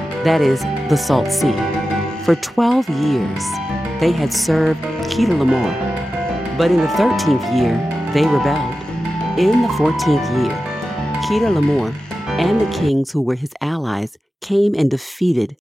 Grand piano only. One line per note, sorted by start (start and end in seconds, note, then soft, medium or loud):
0.00 0.22 G3 medium
0.00 0.22 G4 medium
0.00 0.22 G5 medium
0.28 0.54 B3 medium
0.28 0.54 B4 medium
0.28 0.55 D5 medium
0.60 0.87 G3 medium
0.60 0.87 G4 medium
0.60 0.88 G5 medium
0.93 1.06 B3 medium
0.93 1.06 B4 medium
0.93 1.06 D5 medium
1.09 1.36 G3 medium
1.09 1.36 G4 medium
1.09 1.36 G5 medium
1.41 1.52 F#4 medium
1.41 1.52 G4 medium
1.41 1.52 B4 medium
1.57 1.68 F#4 medium
1.57 1.68 G4 loud
1.57 1.68 B4 loud
1.73 1.84 F#4 medium
1.73 1.84 G4 medium
1.73 1.84 B4 medium
1.90 2.01 F#4 loud
1.90 2.01 G4 loud
1.90 2.01 B4 medium
2.87 3.34 A3 medium
2.87 3.34 B3 medium
2.87 3.35 F#4 medium
3.36 3.52 B5 medium
3.54 3.69 G5 medium
3.70 3.85 D5 medium
3.85 4.15 A#4 medium
4.01 4.23 G#3 soft
4.01 4.23 A#3 soft
4.01 4.24 E4 medium
4.50 4.65 G#3 soft
4.50 4.65 A#3 soft
4.50 4.65 E4 medium
4.83 4.99 D#4 medium
4.83 4.98 A#4 medium
4.83 4.97 C5 medium
4.83 4.99 D#5 medium
4.99 5.31 E4 medium
4.99 5.29 A#4 medium
4.99 5.44 C5 medium
4.99 5.44 E5 medium
5.31 5.77 G3 medium
5.31 5.78 A3 soft
5.31 5.78 B3 soft
5.31 5.78 E4 medium
5.49 5.64 F4 medium
5.49 5.64 B4 medium
5.49 5.64 C5 medium
5.49 5.64 F5 loud
5.65 5.80 G4 medium
5.65 5.80 C5 medium
5.65 5.80 E5 medium
5.65 5.80 G5 medium
5.81 5.96 F4 medium
5.81 5.96 B4 medium
5.81 5.97 C5 medium
5.81 5.96 F5 medium
6.12 6.29 F4 medium
6.12 6.29 B4 medium
6.12 6.28 C5 medium
6.12 6.28 F5 medium
6.29 6.75 G4 medium
6.29 6.60 C5 medium
6.29 6.60 E5 medium
6.29 6.75 G5 medium
6.61 7.08 G3 soft
6.61 7.08 A3 soft
6.61 7.08 D#4 medium
6.78 6.94 A4 medium
6.78 6.94 D5 medium
6.78 6.93 D#5 medium
6.78 6.94 A5 medium
6.95 7.10 B4 medium
6.95 7.09 D#5 medium
6.95 7.10 G5 medium
6.95 7.10 B5 medium
7.10 7.26 A4 medium
7.10 7.26 D5 medium
7.10 7.26 D#5 medium
7.10 7.26 A5 loud
7.43 7.59 F4 medium
7.43 7.59 F5 medium
7.59 8.05 G4 medium
7.59 8.05 D5 medium
7.59 7.89 D#5 medium
7.59 8.04 G5 medium
7.91 9.17 F#3 medium
7.91 9.17 G3 soft
7.91 9.17 D4 medium
8.07 8.23 A4 medium
8.07 8.23 A5 loud
8.23 8.40 B4 medium
8.23 8.40 F#5 medium
8.23 8.40 G5 medium
8.23 8.39 B5 loud
8.40 8.50 A4 medium
8.40 8.50 A5 medium
9.05 9.21 A5 loud
9.20 9.82 C3 soft
9.20 9.83 G3 soft
9.20 9.83 B3 medium
9.20 9.37 G5 medium
9.37 9.53 A5 loud
9.53 9.69 A#5 medium
9.69 9.85 C6 loud
9.85 10.32 C3 medium
9.85 10.32 E3 soft
9.85 10.32 F#3 soft
9.85 10.32 B3 medium
9.85 10.02 B5 medium
10.02 10.18 F#5 loud
10.17 10.33 D5 medium
10.34 10.50 A4 medium
10.50 10.66 B4 medium
10.65 11.12 F#3 medium
10.65 11.12 A3 medium
10.65 11.12 B3 medium
10.65 10.82 D5 loud
10.82 10.98 F#5 medium
10.98 11.14 A5 loud
11.14 11.75 B5 medium
12.11 12.27 A4 medium
12.11 12.27 A5 medium
12.26 12.73 G3 medium
12.26 12.73 A3 medium
12.26 12.74 B3 medium
12.26 12.73 G4 medium
12.26 12.73 B4 medium
12.26 12.73 D5 medium
12.26 12.72 G5 loud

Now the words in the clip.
that is, the Salt Sea. For 12 years, they had served Chedorlaomer, but in the 13th year, they rebelled. In the 14th year, Chedorlaomer and the kings who were his allies came and defeated